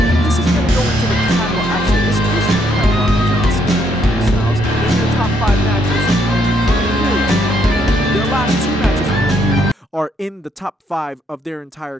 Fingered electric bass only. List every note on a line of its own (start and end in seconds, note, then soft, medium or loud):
0.09 0.62 D2 loud
0.69 1.25 D1 medium
1.29 1.85 F1 medium
1.88 2.44 G#1 loud
2.48 2.82 D1 loud
2.84 3.40 G#1 loud
3.44 4.00 F1 loud
4.04 4.26 A1 medium
4.28 4.61 D1 medium
4.64 5.20 D1 medium
5.24 5.46 D1 medium
5.48 6.04 G1 medium
6.08 6.64 A#1 loud
6.68 7.24 C#2 medium
7.28 7.62 G1 loud
7.64 7.87 C#2 loud
7.88 8.80 D2 medium
8.84 9.07 D#2 medium
9.08 9.64 G1 medium
9.68 9.72 G#1 loud